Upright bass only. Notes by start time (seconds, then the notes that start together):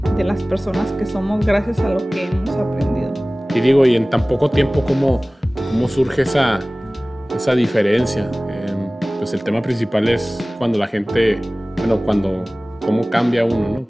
0.06 F#1
1.31 A1
1.42 C#2
2.47 F1
3.16 G#1
4.54 F#1
5.43 G1
5.58 F#1
6.82 A1
6.95 C#2
7.99 F1
8.68 G#1
10.06 F#1
10.96 G1
11.10 F#1
12.34 A1
12.47 C#2
13.51 F1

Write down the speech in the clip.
de, las personas que somos gracias a lo que hemos aprendido. Y digo, y en tan poco tiempo, ¿cómo, cómo surge esa, esa diferencia? Eh, pues el tema principal es cuando la gente, bueno, cuando, cómo cambia uno, ¿no?